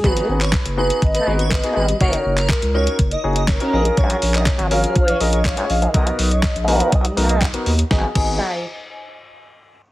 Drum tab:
CC |----------------|----------------|----------------|----------------|
HH |xx-xxx-xxx-xxx-x|xx-xxx-xxx-xxx-x|xxoxxxoxxxoxxxox|xxoxxxoxxxoxxxox|
CP |---xx-------x---|---xx-------x---|---xx-------x---|----x-------x---|
SD |----o-------o---|----o-------o---|----o-------o---|----o-------o---|
BD |o---o---o---o---|o---o---o---o---|o---o---o---o---|o---o---o---o---|

CC |--x-------------|
HH |----------------|
CP |----------------|
SD |o---------------|
BD |o-o-------------|